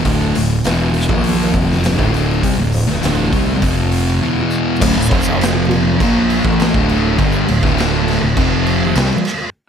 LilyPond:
<<
  \new Staff \with { instrumentName = "Distorted electric guitar" } { \clef bass \time 4/4 \key d \minor \tempo 4 = 101 <d, a, d>8 <d, a,>8 <e, b, e>8. <bes, f bes>8. <f, c f>8. <d, a, d>8. | <c g>16 <d, a,>8 <d, a,>16 <d, a, d>8 <c g c'>8 <f, c f>4 <e, b, e>4 | <d, a,>16 <d, a,>16 <f, c f>4. <bes, f bes>8. <a, e a>8 <d, a, d>8. | <g, d g>8 <d, a,>16 <d, a, d>4 <d, a,>16 <f, c f>4 <c g>16 r8. | }
  \new Staff \with { instrumentName = "Distorted electric guitar" } { \clef bass \time 4/4 \key d \minor <d, a, d>8 <d, a,>8 <e, b, e>8. <bes, f bes>8. <f, c f>8. <d, a, d>8. | <c g>16 <d, a,>8 <d, a,>16 <d, a, d>8 <c g c'>8 <f, c f>4 <e, b, e>4 | <d, a,>16 <d, a,>16 <f, c f>4. <bes, f bes>8. <a, e a>8 <d, a, d>8. | <g, d g>8 <d, a,>16 <d, a, d>4 <d, a,>16 <f, c f>4 <c g>16 r8. | }
  \new Staff \with { instrumentName = "Fingered electric bass" } { \clef bass \time 4/4 \key d \minor d,,8 d,,8 e,,8. bes,,8. f,,8. d,,8. | c,16 d,,8 d,,16 d,,8 c,8 f,,4 r4 | d,,16 d,,16 f,,4. bes,,8. a,,8 d,,8. | g,,8 d,,16 d,,4 d,,16 f,,4 c,16 r8. | }
  \new DrumStaff \with { instrumentName = "Drums" } \drummode { \time 4/4 <hho bd>8 hho8 <hho sn>8 hho16 bd16 hho8 <hho bd>16 sn16 <hho sn>16 bd16 hho8 | <hho bd>8 hho16 sn16 <hho sn>8 <hho bd>8 <hho bd>8 hho8 r4 | <cymc bd>8 <cymc bd>8 <cymc sn>8 cymc8 <cymc bd>8 cymc16 bd16 <cymc sn>16 bd16 cymc8 | <cymc bd>8 cymc16 <bd sn>16 <cymc sn>8 <cymc sn>8 <cymc bd>8 cymc8 <cymc sn>8 cymc8 | }
>>